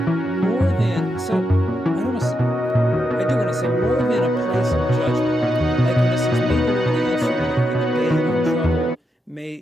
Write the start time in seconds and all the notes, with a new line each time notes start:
Already playing: C#4 F#4 A#4
0.07 E3
0.43 F#3
0.61 F#2
0.78 A#2
0.96 E3
1.32 F#3
1.50 F#2
1.68 A#2
1.86 E3
2.21 B2 D#5
2.39 B2
2.69 D#4
2.75 A#2
2.84 B3
2.93 D#2
3.11 B2
3.29 B2
3.64 A#2 B4 F#5
3.82 D#2
4.00 B2
4.18 B2
4.36 C#5
4.54 A#2
4.71 D#2
4.89 B2
5.07 B2 D#5
5.43 A#2
5.60 D#2
5.78 B2
5.96 B2
6.32 A#2
6.50 D#2 B4
6.68 B2
6.86 B2
7.14 D#5
7.21 A#2 C#5
7.39 D#2
7.57 B2
7.75 B2
7.93 E3 B4
8.11 D#3
8.29 G#2
8.46 E3
8.64 E2